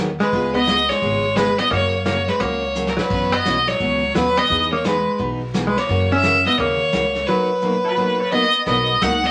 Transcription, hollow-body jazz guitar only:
0, 0, Header, 1, 2, 480
1, 0, Start_track
1, 0, Key_signature, 5, "major"
1, 0, Tempo, 347625
1, 447, Time_signature, 4, 2, 24, 8
1, 12841, End_track
2, 0, Start_track
2, 0, Title_t, "Hollow-body jazz guitar"
2, 0, Program_c, 0, 26
2, 278, Note_on_c, 0, 56, 80
2, 721, Note_off_c, 0, 56, 0
2, 758, Note_on_c, 0, 59, 88
2, 1229, Note_off_c, 0, 59, 0
2, 1229, Note_on_c, 0, 56, 80
2, 1869, Note_off_c, 0, 56, 0
2, 1886, Note_on_c, 0, 56, 70
2, 2186, Note_off_c, 0, 56, 0
2, 2186, Note_on_c, 0, 59, 81
2, 2355, Note_off_c, 0, 59, 0
2, 2360, Note_on_c, 0, 58, 76
2, 2810, Note_off_c, 0, 58, 0
2, 2839, Note_on_c, 0, 58, 70
2, 3146, Note_off_c, 0, 58, 0
2, 3146, Note_on_c, 0, 56, 64
2, 3313, Note_off_c, 0, 56, 0
2, 3313, Note_on_c, 0, 58, 78
2, 3986, Note_off_c, 0, 58, 0
2, 3986, Note_on_c, 0, 54, 53
2, 4081, Note_off_c, 0, 54, 0
2, 4097, Note_on_c, 0, 54, 67
2, 4586, Note_off_c, 0, 54, 0
2, 4586, Note_on_c, 0, 59, 79
2, 5071, Note_off_c, 0, 59, 0
2, 5071, Note_on_c, 0, 54, 76
2, 5717, Note_off_c, 0, 54, 0
2, 5733, Note_on_c, 0, 54, 61
2, 6036, Note_off_c, 0, 54, 0
2, 6036, Note_on_c, 0, 59, 80
2, 6514, Note_off_c, 0, 59, 0
2, 6524, Note_on_c, 0, 58, 71
2, 6693, Note_off_c, 0, 58, 0
2, 6693, Note_on_c, 0, 56, 54
2, 7170, Note_off_c, 0, 56, 0
2, 7830, Note_on_c, 0, 56, 59
2, 7977, Note_off_c, 0, 56, 0
2, 7977, Note_on_c, 0, 58, 75
2, 8444, Note_off_c, 0, 58, 0
2, 8454, Note_on_c, 0, 61, 92
2, 8890, Note_off_c, 0, 61, 0
2, 8930, Note_on_c, 0, 59, 71
2, 9085, Note_off_c, 0, 59, 0
2, 9111, Note_on_c, 0, 58, 79
2, 10004, Note_off_c, 0, 58, 0
2, 10060, Note_on_c, 0, 54, 64
2, 11494, Note_off_c, 0, 54, 0
2, 11498, Note_on_c, 0, 59, 71
2, 11939, Note_off_c, 0, 59, 0
2, 11977, Note_on_c, 0, 59, 74
2, 12451, Note_off_c, 0, 59, 0
2, 12451, Note_on_c, 0, 63, 72
2, 12751, Note_off_c, 0, 63, 0
2, 12751, Note_on_c, 0, 59, 65
2, 12841, Note_off_c, 0, 59, 0
2, 12841, End_track
0, 0, End_of_file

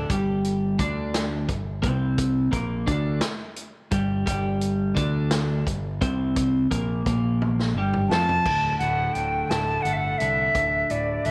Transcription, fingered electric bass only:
0, 0, Header, 1, 2, 480
1, 0, Start_track
1, 0, Tempo, 696864
1, 68, Time_signature, 6, 3, 24, 8
1, 7785, End_track
2, 0, Start_track
2, 0, Title_t, "Fingered electric bass"
2, 0, Program_c, 0, 33
2, 68, Note_on_c, 0, 31, 88
2, 518, Note_off_c, 0, 31, 0
2, 547, Note_on_c, 0, 38, 100
2, 997, Note_off_c, 0, 38, 0
2, 1025, Note_on_c, 0, 31, 74
2, 1247, Note_off_c, 0, 31, 0
2, 1264, Note_on_c, 0, 36, 82
2, 1714, Note_off_c, 0, 36, 0
2, 1740, Note_on_c, 0, 34, 87
2, 1963, Note_off_c, 0, 34, 0
2, 1981, Note_on_c, 0, 38, 98
2, 2203, Note_off_c, 0, 38, 0
2, 2698, Note_on_c, 0, 31, 89
2, 2921, Note_off_c, 0, 31, 0
2, 2942, Note_on_c, 0, 31, 96
2, 3392, Note_off_c, 0, 31, 0
2, 3425, Note_on_c, 0, 38, 100
2, 3873, Note_off_c, 0, 38, 0
2, 3904, Note_on_c, 0, 31, 76
2, 4124, Note_off_c, 0, 31, 0
2, 4143, Note_on_c, 0, 36, 95
2, 4593, Note_off_c, 0, 36, 0
2, 4627, Note_on_c, 0, 34, 88
2, 4846, Note_off_c, 0, 34, 0
2, 4868, Note_on_c, 0, 34, 93
2, 5316, Note_off_c, 0, 34, 0
2, 5333, Note_on_c, 0, 31, 91
2, 5559, Note_off_c, 0, 31, 0
2, 5575, Note_on_c, 0, 41, 88
2, 5801, Note_off_c, 0, 41, 0
2, 5826, Note_on_c, 0, 26, 73
2, 6014, Note_off_c, 0, 26, 0
2, 6065, Note_on_c, 0, 26, 77
2, 6254, Note_off_c, 0, 26, 0
2, 6307, Note_on_c, 0, 26, 84
2, 6495, Note_off_c, 0, 26, 0
2, 6543, Note_on_c, 0, 26, 85
2, 6733, Note_off_c, 0, 26, 0
2, 6783, Note_on_c, 0, 31, 83
2, 6974, Note_off_c, 0, 31, 0
2, 7029, Note_on_c, 0, 36, 78
2, 7218, Note_off_c, 0, 36, 0
2, 7267, Note_on_c, 0, 26, 81
2, 7458, Note_off_c, 0, 26, 0
2, 7512, Note_on_c, 0, 26, 75
2, 7701, Note_off_c, 0, 26, 0
2, 7753, Note_on_c, 0, 26, 93
2, 7785, Note_off_c, 0, 26, 0
2, 7785, End_track
0, 0, End_of_file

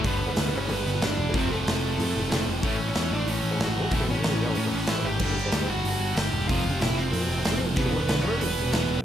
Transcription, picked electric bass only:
0, 0, Header, 1, 2, 480
1, 0, Start_track
1, 0, Tempo, 322061
1, 76, Time_signature, 4, 2, 24, 8
1, 13427, End_track
2, 0, Start_track
2, 0, Title_t, "Picked electric bass"
2, 0, Program_c, 0, 34
2, 64, Note_on_c, 0, 31, 82
2, 505, Note_off_c, 0, 31, 0
2, 552, Note_on_c, 0, 38, 84
2, 772, Note_off_c, 0, 38, 0
2, 793, Note_on_c, 0, 31, 78
2, 1014, Note_off_c, 0, 31, 0
2, 1036, Note_on_c, 0, 31, 93
2, 1256, Note_off_c, 0, 31, 0
2, 1285, Note_on_c, 0, 31, 82
2, 1501, Note_off_c, 0, 31, 0
2, 1512, Note_on_c, 0, 31, 83
2, 1734, Note_off_c, 0, 31, 0
2, 1751, Note_on_c, 0, 28, 88
2, 1974, Note_off_c, 0, 28, 0
2, 1991, Note_on_c, 0, 29, 80
2, 2214, Note_off_c, 0, 29, 0
2, 2234, Note_on_c, 0, 29, 74
2, 2457, Note_off_c, 0, 29, 0
2, 2480, Note_on_c, 0, 29, 88
2, 2917, Note_off_c, 0, 29, 0
2, 2958, Note_on_c, 0, 41, 89
2, 3179, Note_off_c, 0, 41, 0
2, 3208, Note_on_c, 0, 29, 82
2, 3425, Note_off_c, 0, 29, 0
2, 3454, Note_on_c, 0, 29, 86
2, 3668, Note_off_c, 0, 29, 0
2, 3684, Note_on_c, 0, 29, 87
2, 3903, Note_off_c, 0, 29, 0
2, 3914, Note_on_c, 0, 33, 87
2, 4355, Note_off_c, 0, 33, 0
2, 4407, Note_on_c, 0, 40, 87
2, 4625, Note_off_c, 0, 40, 0
2, 4646, Note_on_c, 0, 33, 82
2, 4854, Note_off_c, 0, 33, 0
2, 4863, Note_on_c, 0, 33, 87
2, 5092, Note_off_c, 0, 33, 0
2, 5116, Note_on_c, 0, 33, 85
2, 5339, Note_off_c, 0, 33, 0
2, 5356, Note_on_c, 0, 33, 88
2, 5579, Note_off_c, 0, 33, 0
2, 5606, Note_on_c, 0, 33, 86
2, 5824, Note_off_c, 0, 33, 0
2, 5832, Note_on_c, 0, 33, 83
2, 6057, Note_off_c, 0, 33, 0
2, 6080, Note_on_c, 0, 33, 83
2, 6301, Note_off_c, 0, 33, 0
2, 6328, Note_on_c, 0, 33, 93
2, 6762, Note_off_c, 0, 33, 0
2, 6811, Note_on_c, 0, 45, 83
2, 7027, Note_off_c, 0, 45, 0
2, 7049, Note_on_c, 0, 33, 82
2, 7266, Note_off_c, 0, 33, 0
2, 7274, Note_on_c, 0, 33, 84
2, 7497, Note_off_c, 0, 33, 0
2, 7521, Note_on_c, 0, 32, 85
2, 7736, Note_off_c, 0, 32, 0
2, 7745, Note_on_c, 0, 31, 92
2, 8188, Note_off_c, 0, 31, 0
2, 8233, Note_on_c, 0, 38, 82
2, 8453, Note_off_c, 0, 38, 0
2, 8461, Note_on_c, 0, 31, 80
2, 8690, Note_off_c, 0, 31, 0
2, 8710, Note_on_c, 0, 31, 83
2, 8924, Note_off_c, 0, 31, 0
2, 8933, Note_on_c, 0, 31, 85
2, 9165, Note_off_c, 0, 31, 0
2, 9171, Note_on_c, 0, 31, 88
2, 9404, Note_off_c, 0, 31, 0
2, 9418, Note_on_c, 0, 28, 92
2, 9648, Note_off_c, 0, 28, 0
2, 9677, Note_on_c, 0, 29, 91
2, 9897, Note_off_c, 0, 29, 0
2, 9911, Note_on_c, 0, 29, 86
2, 10134, Note_off_c, 0, 29, 0
2, 10150, Note_on_c, 0, 29, 92
2, 10590, Note_off_c, 0, 29, 0
2, 10628, Note_on_c, 0, 41, 82
2, 10852, Note_off_c, 0, 41, 0
2, 10870, Note_on_c, 0, 29, 89
2, 11093, Note_off_c, 0, 29, 0
2, 11110, Note_on_c, 0, 29, 98
2, 11329, Note_off_c, 0, 29, 0
2, 11338, Note_on_c, 0, 29, 92
2, 11566, Note_off_c, 0, 29, 0
2, 11577, Note_on_c, 0, 28, 84
2, 12021, Note_off_c, 0, 28, 0
2, 12071, Note_on_c, 0, 35, 90
2, 12288, Note_off_c, 0, 35, 0
2, 12297, Note_on_c, 0, 28, 80
2, 12524, Note_off_c, 0, 28, 0
2, 12541, Note_on_c, 0, 28, 98
2, 12766, Note_off_c, 0, 28, 0
2, 12789, Note_on_c, 0, 28, 87
2, 13010, Note_off_c, 0, 28, 0
2, 13030, Note_on_c, 0, 28, 89
2, 13245, Note_off_c, 0, 28, 0
2, 13254, Note_on_c, 0, 28, 86
2, 13427, Note_off_c, 0, 28, 0
2, 13427, End_track
0, 0, End_of_file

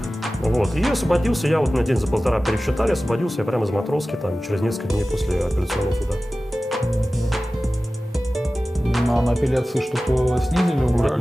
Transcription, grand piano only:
0, 0, Header, 1, 2, 480
1, 0, Start_track
1, 0, Key_signature, 1, "minor"
1, 0, Tempo, 405405
1, 43, Time_signature, 4, 2, 24, 8
1, 13133, End_track
2, 0, Start_track
2, 0, Title_t, "Grand piano"
2, 0, Program_c, 0, 0
2, 0, Control_c, 0, 64, 127
2, 45, Note_on_c, 0, 45, 99
2, 57, Control_c, 0, 64, 0
2, 234, Control_c, 0, 64, 127
2, 520, Note_on_c, 0, 52, 91
2, 1002, Note_on_c, 0, 60, 112
2, 1243, Note_on_c, 0, 57, 89
2, 1244, Note_off_c, 0, 45, 0
2, 1467, Note_off_c, 0, 52, 0
2, 1485, Note_on_c, 0, 52, 86
2, 1725, Note_on_c, 0, 48, 81
2, 1943, Note_off_c, 0, 48, 0
2, 1960, Note_on_c, 0, 48, 95
2, 1962, Note_off_c, 0, 60, 0
2, 1963, Note_off_c, 0, 57, 0
2, 1964, Note_off_c, 0, 52, 0
2, 1979, Control_c, 0, 64, 0
2, 2214, Control_c, 0, 64, 127
2, 2445, Note_on_c, 0, 55, 86
2, 2924, Note_on_c, 0, 72, 110
2, 3162, Note_off_c, 0, 48, 0
2, 3162, Note_on_c, 0, 60, 81
2, 3386, Note_off_c, 0, 55, 0
2, 3404, Note_on_c, 0, 55, 92
2, 3644, Note_on_c, 0, 52, 82
2, 3883, Note_off_c, 0, 60, 0
2, 3884, Note_off_c, 0, 52, 0
2, 3884, Note_off_c, 0, 55, 0
2, 3884, Note_off_c, 0, 72, 0
2, 3884, Note_on_c, 0, 50, 93
2, 3896, Control_c, 0, 64, 0
2, 4134, Control_c, 0, 64, 127
2, 4359, Note_on_c, 0, 57, 93
2, 4840, Note_on_c, 0, 74, 94
2, 5083, Note_off_c, 0, 50, 0
2, 5085, Note_on_c, 0, 62, 84
2, 5311, Note_off_c, 0, 57, 0
2, 5329, Note_on_c, 0, 57, 97
2, 5561, Note_on_c, 0, 54, 80
2, 5801, Note_off_c, 0, 74, 0
2, 5802, Note_off_c, 0, 54, 0
2, 5804, Note_off_c, 0, 62, 0
2, 5806, Note_off_c, 0, 57, 0
2, 5818, Control_c, 0, 64, 0
2, 6008, Control_c, 0, 64, 127
2, 7738, Control_c, 0, 64, 0
2, 13133, End_track
0, 0, End_of_file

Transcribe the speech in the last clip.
Вот. И освободился я, вот на день за полтора пересчитали, освободился я прямо из Матроски, там, через несколько дней после апелляционного суда. А на апелляции что-то снизили, Нет, убрали?